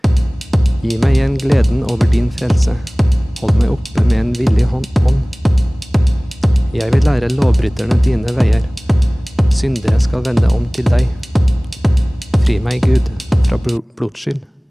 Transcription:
\new DrumStaff \with { instrumentName = "Drums" } \drummode { \time 4/4 \tempo 4 = 122 <hh bd>16 hh8 hh16 <hh bd>16 hh8 hh16 <hh bd>16 hh8 hh16 <hh bd>16 hh8 hh16 | <hh bd>16 hh8 hh16 <hh bd>16 hh8 hh16 <hh bd>16 hh8 hh16 <hh bd>16 hh8 hh16 | <hh bd>16 hh8 hh16 <hh bd>16 hh8 hh16 <hh bd>16 hh8 hh16 <hh bd>16 hh8 hh16 | <hh bd>16 hh8 hh16 <hh bd>16 hh8 hh16 <hh bd>16 hh8 hh16 <hh bd>16 hh8 hh16 |
<hh bd>16 hh8 hh16 <hh bd>16 hh8 hh16 <hh bd>16 hh8 hh16 <hh bd>16 hh8 hh16 | <hh bd>16 hh8 hh16 <hh bd>16 hh8 hh16 <hh bd>16 hh8 hh16 <hh bd>16 hh8 hh16 | <hh bd>16 hh8 hh16 <hh bd>16 hh8 hh16 <hh bd>16 hh8 hh16 <hh bd>16 hh8 hh16 | }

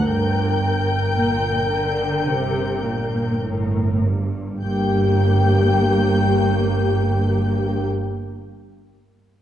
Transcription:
<<
  \new Staff \with { instrumentName = "Violin section" } { \time 4/4 \key g \minor \tempo 4 = 51 g'''2. r4 | g'''1 | }
  \new Staff \with { instrumentName = "Violin section" } { \time 4/4 \key g \minor g''2. r4 | g''1 | }
  \new Staff \with { instrumentName = "Viola section" } { \time 4/4 \key g \minor bes'2.~ bes'8 r8 | <bes g'>1 | }
  \new Staff \with { instrumentName = "Cello section" } { \clef bass \time 4/4 \key g \minor g,4 bes,8 d8 c8 bes,8 a,8 g,8 | g,1 | }
  \new Staff \with { instrumentName = "Double bass section" } { \clef bass \time 4/4 \key g \minor g,,4 g,,4 g,,4 g,,4 | g,,1 | }
>>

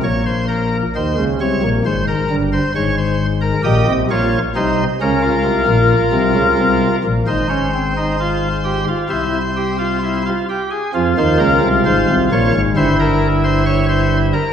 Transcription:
<<
  \new Staff \with { instrumentName = "Pipe organ" } { \time 4/4 \key f \minor \tempo 4 = 66 << { des''16 c''16 bes'8 c''8 des''8 c''16 bes'8 c''16 des''16 c''8 bes'16 | ees''8 des''8 c''8 bes'2~ bes'8 | c''2 c''4. r8 | r16 c''16 bes'8 c''8 des''8 c''16 bes'8 c''16 des''16 c''8 bes'16 | } \\ { r1 | g'8 f'8 ees'8 des'16 f'2~ f'16 | ees'16 des'16 c'16 ees'16 f'8 g'16 f'16 e'8 g'16 f'16 e'16 f'16 g'16 aes'16 | f'2 e'2 | } >> }
  \new Staff \with { instrumentName = "Pipe organ" } { \clef bass \time 4/4 \key f \minor <bes,, bes,>4 <ees, ees>16 <des, des>16 <c, c>16 <bes,, bes,>16 <aes,, aes,>8 <g,, g,>8 <aes,, aes,>4 | <bes,, bes,>16 <c, c>16 <bes,, bes,>8 <c, c>8 <des, des>8 <c, c>16 <bes,, bes,>8 <c, c>16 <des, des>16 <c, c>8 <bes,, bes,>16 | <aes,, aes,>2 <c, c>4. r8 | <f, f>16 <ees, ees>16 <des, des>16 <c, c>16 <aes,, aes,>16 <c, c>16 <bes,, bes,>16 <aes,, aes,>16 <g,, g,>2 | }
>>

